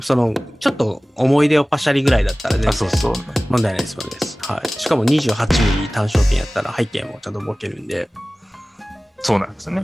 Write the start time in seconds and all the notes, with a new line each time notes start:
0.36 kick
0.68 kick
2.08 kick, closed hi-hat
2.29 closed hi-hat
2.40 closed hi-hat
2.50 kick, closed hi-hat
2.72 closed hi-hat
2.93 kick, closed hi-hat
2.97 closed hi-hat
3.00 closed hi-hat
3.15 closed hi-hat
3.36 kick, closed hi-hat
3.57 open hi-hat
3.79 kick, closed hi-hat
4.00 closed hi-hat
4.11 closed hi-hat
4.22 kick, closed hi-hat
4.43 closed hi-hat
4.65 kick, closed hi-hat
4.68 closed hi-hat
4.72 closed hi-hat
4.86 kick, closed hi-hat
5.08 kick, closed hi-hat
5.18 kick
5.29 kick, open hi-hat
5.40 kick
5.50 kick, snare
6.15 kick, crash